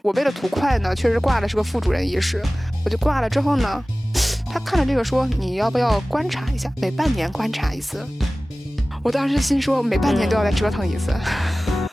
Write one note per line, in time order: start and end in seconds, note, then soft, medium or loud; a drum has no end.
0.14 snare medium
0.28 snare medium
0.42 snare medium
0.56 mid tom loud
0.70 0.93 E1 medium
0.70 kick medium
0.70 closed hi-hat medium
0.99 1.10 E2 medium
0.99 open hi-hat soft
1.14 1.25 E2 loud
1.28 1.50 E1 medium
1.28 kick loud
1.28 snare loud
1.28 clap medium
1.28 closed hi-hat medium
1.57 1.68 E2 medium
1.57 open hi-hat medium
1.72 1.83 E2 medium
1.86 2.08 E1 medium
1.86 kick loud
1.86 closed hi-hat medium
2.15 2.37 E2 loud
2.15 open hi-hat soft
2.44 2.73 E1 medium
2.44 kick medium
2.44 snare medium
2.44 clap medium
2.44 closed hi-hat medium
2.73 2.95 E2 medium
2.73 open hi-hat medium
3.01 3.24 A1 medium
3.01 kick loud
3.01 closed hi-hat medium
3.30 3.42 A2 medium
3.30 open hi-hat soft
3.46 3.59 A2 medium
3.59 3.82 A1 medium
3.59 kick loud
3.59 snare loud
3.59 clap medium
3.59 closed hi-hat medium
3.89 4.00 A2 medium
3.89 open hi-hat medium
4.03 4.14 A2 medium
4.16 4.47 A1 loud
4.16 kick loud
4.16 closed hi-hat medium
4.46 4.69 A2 medium
4.46 open hi-hat medium
4.75 4.97 A1 medium
4.75 kick loud
4.75 snare loud
4.75 clap medium
4.75 closed hi-hat medium
5.03 5.49 C2 medium
5.03 open hi-hat medium
5.32 kick loud
5.32 closed hi-hat medium
5.61 5.73 C3 medium
5.61 open hi-hat soft
5.77 5.92 C3 medium
5.90 6.12 C2 medium
5.90 kick loud
5.90 snare loud
5.90 clap medium
5.90 closed hi-hat medium
6.19 6.30 C3 medium
6.19 open hi-hat medium
6.33 6.44 C3 loud
6.47 6.70 C2 medium
6.47 kick loud
6.47 closed hi-hat medium
6.77 6.99 C3 loud
6.77 open hi-hat soft
7.05 7.28 C2 medium
7.05 kick loud
7.05 snare loud
7.05 clap medium
7.05 closed hi-hat medium
7.35 7.79 D3 medium
7.35 open hi-hat medium
7.63 kick medium
7.63 closed hi-hat medium
7.92 8.03 D3 medium
7.92 open hi-hat medium
8.07 8.18 D3 medium
8.20 8.43 D2 medium
8.20 kick loud
8.20 snare loud
8.20 clap medium
8.20 closed hi-hat medium
8.50 8.61 D3 medium
8.50 open hi-hat medium
8.65 8.76 D3 medium
8.78 9.01 D2 loud
8.78 kick loud
8.78 closed hi-hat medium
9.08 9.30 D3 medium
9.08 open hi-hat medium
9.36 9.59 D2 medium
9.36 kick loud
9.36 snare loud
9.36 clap medium
9.36 closed hi-hat medium
9.65 9.95 D3 medium
9.65 open hi-hat medium
9.94 10.16 E1 medium
9.94 10.78 G3 medium
9.94 10.78 B3 medium
9.94 10.79 D4 medium
9.94 10.79 F#4 medium
9.94 kick loud
9.94 closed hi-hat medium
10.23 10.34 E2 medium
10.23 open hi-hat medium
10.37 10.48 E2 medium
10.51 10.74 E1 medium
10.51 kick loud
10.51 snare loud
10.51 clap medium
10.51 closed hi-hat medium
10.81 10.92 E2 medium
10.81 open hi-hat medium
10.96 11.07 E2 medium
11.09 11.32 E1 medium
11.09 kick loud
11.09 closed hi-hat medium
11.38 11.61 E2 medium
11.38 open hi-hat soft
11.67 11.88 E1 medium
11.67 11.88 G3 medium
11.67 11.88 B3 medium
11.67 11.88 D4 medium
11.67 11.88 F#4 loud
11.67 kick loud
11.67 snare loud
11.67 clap medium
11.67 closed hi-hat medium